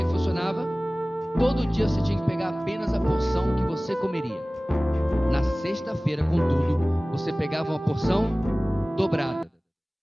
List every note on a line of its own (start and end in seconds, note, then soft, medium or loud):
0.00 0.33 E2 medium
0.00 0.08 E3 medium
0.00 0.10 G3 medium
0.00 0.11 B3 medium
0.00 0.12 D4 medium
0.00 0.14 F#4 medium
0.00 0.15 B4 medium
0.08 1.16 E3 medium
0.08 1.16 G3 soft
0.08 1.17 B3 medium
0.08 1.18 D4 medium
0.13 1.18 F#4 medium
0.13 1.39 A4 medium
1.35 1.75 A1 loud
1.35 1.71 E3 medium
1.35 1.71 A3 medium
1.35 1.72 B3 medium
1.35 1.73 C4 medium
1.35 1.60 G4 medium
1.40 1.73 G4 medium
1.63 1.77 G4 medium
1.76 2.17 G1 medium
1.76 2.55 E3 medium
1.76 2.56 A3 medium
1.76 2.56 B3 medium
1.76 2.57 C4 medium
1.76 3.00 E4 medium
1.81 2.58 D4 medium
2.87 3.02 A#1 medium
3.00 3.66 B1 loud
3.00 3.31 F#3 medium
3.00 3.31 A3 medium
3.00 3.32 B3 medium
3.00 3.32 D4 medium
3.05 3.33 F#4 medium
3.05 3.67 A4 loud
3.43 4.50 F#3 medium
3.43 4.50 A3 medium
3.43 4.51 B3 medium
3.47 4.52 D4 medium
3.47 4.52 F#4 medium
3.71 3.85 A4 medium
3.88 4.10 B4 medium
4.13 4.27 A4 medium
4.30 6.21 C5 medium
4.69 5.09 D2 loud
4.69 5.04 F3 medium
4.69 5.05 A3 medium
4.69 5.06 C4 medium
4.69 5.06 D4 medium
4.74 5.07 E4 medium
5.11 5.51 B1 medium
5.11 5.89 F3 medium
5.11 5.89 A3 medium
5.11 5.90 C4 medium
5.15 5.91 D4 medium
5.15 5.21 D#4 medium
5.22 5.95 E4 medium
6.21 6.36 D#2 medium
6.35 7.00 E2 medium
6.35 6.64 E3 medium
6.35 6.65 G3 medium
6.35 6.66 B3 medium
6.35 6.75 B4 medium
6.39 6.66 D4 medium
6.39 6.67 F#4 medium
6.77 7.83 E3 medium
6.77 7.84 G3 medium
6.77 7.85 B3 medium
6.77 7.85 D4 medium
6.77 7.99 G4 medium
6.82 7.86 G4 medium
8.02 8.42 A1 loud
8.02 8.38 E3 medium
8.02 8.38 A3 medium
8.02 8.39 B3 medium
8.02 8.39 C4 medium
8.02 8.26 A4 medium
8.07 8.40 G4 medium
8.29 8.48 F#4 medium
8.43 8.84 G1 medium
8.43 9.21 E3 medium
8.43 9.22 A3 medium
8.43 9.23 B3 medium
8.43 9.23 C4 medium
8.43 9.43 E4 medium
8.48 9.24 F#4 medium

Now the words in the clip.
é que funcionava? Todo dia você tinha que pegar apenas a porção que você comeria. Na sexta-feira, contudo, você pegava uma porção dobrada.